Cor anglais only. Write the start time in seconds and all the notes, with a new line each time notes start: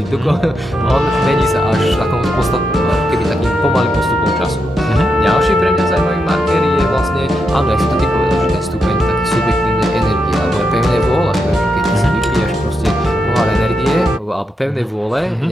0.73 G4
0.91 A4
1.73 A4
1.93 G#4
2.24 F4
2.42 G4
2.75 A4
3.44 A#4
3.95 A#4
4.78 F#4
4.96 A4
5.78 A4
5.97 G4
6.29 F4
6.48 A4
6.79 F4
7.49 G4
8.00 A4
8.82 G4
9.01 A4
9.84 A4
10.03 G4
10.35 F#4
10.53 G4
10.85 A4
11.54 A#4
12.04 A#4
12.87 G4
13.06 A4
13.88 A4
14.07 G4